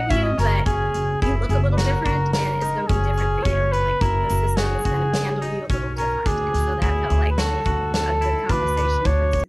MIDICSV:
0, 0, Header, 1, 5, 480
1, 0, Start_track
1, 0, Tempo, 559180
1, 568, Time_signature, 5, 2, 24, 8
1, 8102, End_track
2, 0, Start_track
2, 0, Title_t, "Soprano saxophone"
2, 0, Program_c, 0, 64
2, 0, Note_on_c, 0, 78, 86
2, 84, Note_on_c, 0, 76, 88
2, 97, Note_off_c, 0, 78, 0
2, 200, Note_on_c, 0, 75, 73
2, 213, Note_off_c, 0, 76, 0
2, 324, Note_off_c, 0, 75, 0
2, 336, Note_on_c, 0, 70, 83
2, 556, Note_off_c, 0, 70, 0
2, 567, Note_on_c, 0, 68, 79
2, 1014, Note_off_c, 0, 68, 0
2, 1046, Note_on_c, 0, 68, 72
2, 1154, Note_off_c, 0, 68, 0
2, 1287, Note_on_c, 0, 68, 70
2, 1368, Note_off_c, 0, 68, 0
2, 1478, Note_on_c, 0, 71, 57
2, 1523, Note_on_c, 0, 70, 79
2, 1536, Note_off_c, 0, 71, 0
2, 1990, Note_off_c, 0, 70, 0
2, 1995, Note_on_c, 0, 70, 83
2, 2465, Note_on_c, 0, 68, 85
2, 2477, Note_off_c, 0, 70, 0
2, 2945, Note_on_c, 0, 73, 105
2, 2958, Note_off_c, 0, 68, 0
2, 3192, Note_on_c, 0, 71, 90
2, 3205, Note_off_c, 0, 73, 0
2, 3438, Note_on_c, 0, 70, 80
2, 3451, Note_off_c, 0, 71, 0
2, 3919, Note_on_c, 0, 68, 76
2, 3932, Note_off_c, 0, 70, 0
2, 4884, Note_off_c, 0, 68, 0
2, 5134, Note_on_c, 0, 70, 73
2, 5382, Note_on_c, 0, 68, 80
2, 5395, Note_off_c, 0, 70, 0
2, 5847, Note_off_c, 0, 68, 0
2, 5852, Note_on_c, 0, 68, 73
2, 6242, Note_off_c, 0, 68, 0
2, 6267, Note_on_c, 0, 71, 53
2, 6338, Note_on_c, 0, 69, 74
2, 6350, Note_off_c, 0, 71, 0
2, 6810, Note_off_c, 0, 69, 0
2, 6815, Note_on_c, 0, 69, 76
2, 7297, Note_on_c, 0, 71, 86
2, 7309, Note_off_c, 0, 69, 0
2, 7776, Note_on_c, 0, 73, 94
2, 7789, Note_off_c, 0, 71, 0
2, 8102, Note_off_c, 0, 73, 0
2, 8102, End_track
3, 0, Start_track
3, 0, Title_t, "Clean electric guitar"
3, 0, Program_c, 1, 27
3, 89, Note_on_c, 1, 61, 76
3, 274, Note_off_c, 1, 61, 0
3, 325, Note_on_c, 1, 61, 78
3, 512, Note_off_c, 1, 61, 0
3, 565, Note_on_c, 1, 61, 75
3, 937, Note_off_c, 1, 61, 0
3, 1048, Note_on_c, 1, 64, 67
3, 1419, Note_off_c, 1, 64, 0
3, 1524, Note_on_c, 1, 66, 69
3, 1711, Note_off_c, 1, 66, 0
3, 1768, Note_on_c, 1, 66, 66
3, 2139, Note_off_c, 1, 66, 0
3, 2249, Note_on_c, 1, 63, 70
3, 2434, Note_off_c, 1, 63, 0
3, 2485, Note_on_c, 1, 61, 71
3, 2672, Note_off_c, 1, 61, 0
3, 2730, Note_on_c, 1, 61, 68
3, 2915, Note_off_c, 1, 61, 0
3, 2970, Note_on_c, 1, 61, 84
3, 3341, Note_off_c, 1, 61, 0
3, 3453, Note_on_c, 1, 64, 65
3, 3823, Note_off_c, 1, 64, 0
3, 3931, Note_on_c, 1, 66, 74
3, 4116, Note_off_c, 1, 66, 0
3, 4170, Note_on_c, 1, 66, 63
3, 4541, Note_off_c, 1, 66, 0
3, 4650, Note_on_c, 1, 63, 69
3, 4835, Note_off_c, 1, 63, 0
3, 4893, Note_on_c, 1, 61, 71
3, 5077, Note_off_c, 1, 61, 0
3, 5132, Note_on_c, 1, 61, 64
3, 5317, Note_off_c, 1, 61, 0
3, 5373, Note_on_c, 1, 62, 79
3, 5743, Note_off_c, 1, 62, 0
3, 5856, Note_on_c, 1, 64, 72
3, 6225, Note_off_c, 1, 64, 0
3, 6335, Note_on_c, 1, 66, 74
3, 6519, Note_off_c, 1, 66, 0
3, 6572, Note_on_c, 1, 66, 64
3, 6943, Note_off_c, 1, 66, 0
3, 7049, Note_on_c, 1, 64, 67
3, 7235, Note_off_c, 1, 64, 0
3, 7290, Note_on_c, 1, 62, 71
3, 7476, Note_off_c, 1, 62, 0
3, 7524, Note_on_c, 1, 62, 65
3, 7712, Note_off_c, 1, 62, 0
3, 7767, Note_on_c, 1, 62, 80
3, 8102, Note_off_c, 1, 62, 0
3, 8102, End_track
4, 0, Start_track
4, 0, Title_t, "Upright bass"
4, 0, Program_c, 2, 32
4, 89, Note_on_c, 2, 32, 82
4, 305, Note_off_c, 2, 32, 0
4, 328, Note_on_c, 2, 30, 84
4, 544, Note_off_c, 2, 30, 0
4, 570, Note_on_c, 2, 30, 73
4, 759, Note_off_c, 2, 30, 0
4, 816, Note_on_c, 2, 30, 71
4, 1002, Note_off_c, 2, 30, 0
4, 1051, Note_on_c, 2, 30, 75
4, 1239, Note_off_c, 2, 30, 0
4, 1281, Note_on_c, 2, 30, 89
4, 1662, Note_off_c, 2, 30, 0
4, 1764, Note_on_c, 2, 30, 81
4, 2334, Note_off_c, 2, 30, 0
4, 2486, Note_on_c, 2, 30, 83
4, 2866, Note_off_c, 2, 30, 0
4, 2967, Note_on_c, 2, 30, 83
4, 3346, Note_off_c, 2, 30, 0
4, 3444, Note_on_c, 2, 30, 86
4, 3635, Note_off_c, 2, 30, 0
4, 3694, Note_on_c, 2, 30, 84
4, 4071, Note_off_c, 2, 30, 0
4, 4165, Note_on_c, 2, 30, 66
4, 4736, Note_off_c, 2, 30, 0
4, 4893, Note_on_c, 2, 35, 73
4, 5271, Note_off_c, 2, 35, 0
4, 5371, Note_on_c, 2, 38, 78
4, 5560, Note_off_c, 2, 38, 0
4, 5613, Note_on_c, 2, 38, 75
4, 5801, Note_off_c, 2, 38, 0
4, 5854, Note_on_c, 2, 38, 80
4, 6042, Note_off_c, 2, 38, 0
4, 6097, Note_on_c, 2, 38, 90
4, 6473, Note_off_c, 2, 38, 0
4, 6574, Note_on_c, 2, 38, 82
4, 7141, Note_off_c, 2, 38, 0
4, 7295, Note_on_c, 2, 38, 88
4, 7672, Note_off_c, 2, 38, 0
4, 7771, Note_on_c, 2, 38, 77
4, 8102, Note_off_c, 2, 38, 0
4, 8102, End_track
5, 0, Start_track
5, 0, Title_t, "Drums"
5, 89, Note_on_c, 9, 42, 85
5, 91, Note_on_c, 9, 36, 101
5, 175, Note_off_c, 9, 42, 0
5, 177, Note_off_c, 9, 36, 0
5, 333, Note_on_c, 9, 38, 35
5, 333, Note_on_c, 9, 42, 61
5, 419, Note_off_c, 9, 38, 0
5, 419, Note_off_c, 9, 42, 0
5, 567, Note_on_c, 9, 42, 74
5, 569, Note_on_c, 9, 36, 88
5, 653, Note_off_c, 9, 42, 0
5, 655, Note_off_c, 9, 36, 0
5, 808, Note_on_c, 9, 42, 55
5, 894, Note_off_c, 9, 42, 0
5, 1048, Note_on_c, 9, 36, 93
5, 1049, Note_on_c, 9, 42, 71
5, 1134, Note_off_c, 9, 36, 0
5, 1134, Note_off_c, 9, 42, 0
5, 1286, Note_on_c, 9, 42, 49
5, 1371, Note_off_c, 9, 42, 0
5, 1527, Note_on_c, 9, 38, 89
5, 1527, Note_on_c, 9, 42, 73
5, 1613, Note_off_c, 9, 38, 0
5, 1613, Note_off_c, 9, 42, 0
5, 1762, Note_on_c, 9, 42, 55
5, 1765, Note_on_c, 9, 36, 73
5, 1848, Note_off_c, 9, 42, 0
5, 1851, Note_off_c, 9, 36, 0
5, 2003, Note_on_c, 9, 38, 95
5, 2003, Note_on_c, 9, 42, 71
5, 2089, Note_off_c, 9, 38, 0
5, 2089, Note_off_c, 9, 42, 0
5, 2242, Note_on_c, 9, 42, 50
5, 2328, Note_off_c, 9, 42, 0
5, 2483, Note_on_c, 9, 42, 70
5, 2485, Note_on_c, 9, 36, 91
5, 2569, Note_off_c, 9, 42, 0
5, 2571, Note_off_c, 9, 36, 0
5, 2725, Note_on_c, 9, 42, 52
5, 2811, Note_off_c, 9, 42, 0
5, 2965, Note_on_c, 9, 36, 94
5, 2966, Note_on_c, 9, 42, 67
5, 3051, Note_off_c, 9, 36, 0
5, 3052, Note_off_c, 9, 42, 0
5, 3205, Note_on_c, 9, 42, 51
5, 3291, Note_off_c, 9, 42, 0
5, 3444, Note_on_c, 9, 42, 75
5, 3445, Note_on_c, 9, 36, 91
5, 3530, Note_off_c, 9, 42, 0
5, 3531, Note_off_c, 9, 36, 0
5, 3686, Note_on_c, 9, 42, 54
5, 3772, Note_off_c, 9, 42, 0
5, 3924, Note_on_c, 9, 38, 103
5, 3924, Note_on_c, 9, 42, 74
5, 4010, Note_off_c, 9, 38, 0
5, 4010, Note_off_c, 9, 42, 0
5, 4164, Note_on_c, 9, 42, 59
5, 4166, Note_on_c, 9, 36, 65
5, 4250, Note_off_c, 9, 42, 0
5, 4252, Note_off_c, 9, 36, 0
5, 4409, Note_on_c, 9, 38, 90
5, 4409, Note_on_c, 9, 42, 75
5, 4494, Note_off_c, 9, 38, 0
5, 4494, Note_off_c, 9, 42, 0
5, 4653, Note_on_c, 9, 42, 54
5, 4739, Note_off_c, 9, 42, 0
5, 4891, Note_on_c, 9, 36, 92
5, 4892, Note_on_c, 9, 42, 77
5, 4976, Note_off_c, 9, 36, 0
5, 4978, Note_off_c, 9, 42, 0
5, 5134, Note_on_c, 9, 42, 59
5, 5220, Note_off_c, 9, 42, 0
5, 5373, Note_on_c, 9, 36, 89
5, 5373, Note_on_c, 9, 42, 72
5, 5459, Note_off_c, 9, 36, 0
5, 5459, Note_off_c, 9, 42, 0
5, 5616, Note_on_c, 9, 38, 29
5, 5616, Note_on_c, 9, 42, 51
5, 5702, Note_off_c, 9, 38, 0
5, 5702, Note_off_c, 9, 42, 0
5, 5853, Note_on_c, 9, 36, 94
5, 5853, Note_on_c, 9, 42, 68
5, 5939, Note_off_c, 9, 36, 0
5, 5939, Note_off_c, 9, 42, 0
5, 6095, Note_on_c, 9, 42, 48
5, 6180, Note_off_c, 9, 42, 0
5, 6333, Note_on_c, 9, 38, 99
5, 6333, Note_on_c, 9, 42, 71
5, 6419, Note_off_c, 9, 38, 0
5, 6419, Note_off_c, 9, 42, 0
5, 6572, Note_on_c, 9, 36, 69
5, 6572, Note_on_c, 9, 42, 49
5, 6658, Note_off_c, 9, 36, 0
5, 6658, Note_off_c, 9, 42, 0
5, 6814, Note_on_c, 9, 38, 94
5, 6814, Note_on_c, 9, 42, 70
5, 6900, Note_off_c, 9, 38, 0
5, 6900, Note_off_c, 9, 42, 0
5, 7053, Note_on_c, 9, 42, 50
5, 7139, Note_off_c, 9, 42, 0
5, 7290, Note_on_c, 9, 42, 73
5, 7292, Note_on_c, 9, 36, 93
5, 7376, Note_off_c, 9, 42, 0
5, 7377, Note_off_c, 9, 36, 0
5, 7530, Note_on_c, 9, 42, 52
5, 7615, Note_off_c, 9, 42, 0
5, 7768, Note_on_c, 9, 42, 68
5, 7770, Note_on_c, 9, 36, 89
5, 7854, Note_off_c, 9, 42, 0
5, 7856, Note_off_c, 9, 36, 0
5, 8010, Note_on_c, 9, 36, 65
5, 8010, Note_on_c, 9, 42, 56
5, 8096, Note_off_c, 9, 36, 0
5, 8096, Note_off_c, 9, 42, 0
5, 8102, End_track
0, 0, End_of_file